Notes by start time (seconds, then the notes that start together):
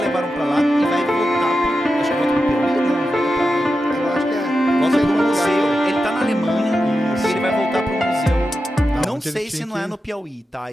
Already playing: C4 A4
0.06 D3 C4
0.29 D4
0.33 D4
0.57 D4
0.67 F4
0.83 C4 F4
1.09 F4 A4
1.34 F4
1.58 C5
1.85 D4 E4
2.11 C4 D4
2.36 C4 D4
2.62 F4
2.88 D4
3.13 F4 A4
3.39 F4
3.65 D4
3.90 C4
4.16 G3 D4
4.41 C4
4.67 F4
4.92 D4
5.09 A#4
5.18 D4 A#4
5.45 G4
5.96 F4
6.20 F3 A3 C4
6.41 C4
6.47 E4
6.73 F4
6.94 A4 E5
7.24 A4
7.49 E5
7.75 A4
8.01 F5
8.26 D3 C4, kick, closed hi-hat
8.39 D4
8.52 closed hi-hat
8.65 closed hi-hat
8.77 D4, kick, closed hi-hat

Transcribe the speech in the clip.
levaram pra lá e vai voltar pro. Acho que volta pro Piauí? Não, volta pra. Eu acho que é. Volta pra um museu. que é. Ele tá na Alemanha Isso. e ele vai voltar pra um museu. Da não sei se não que é no Piauí, tá?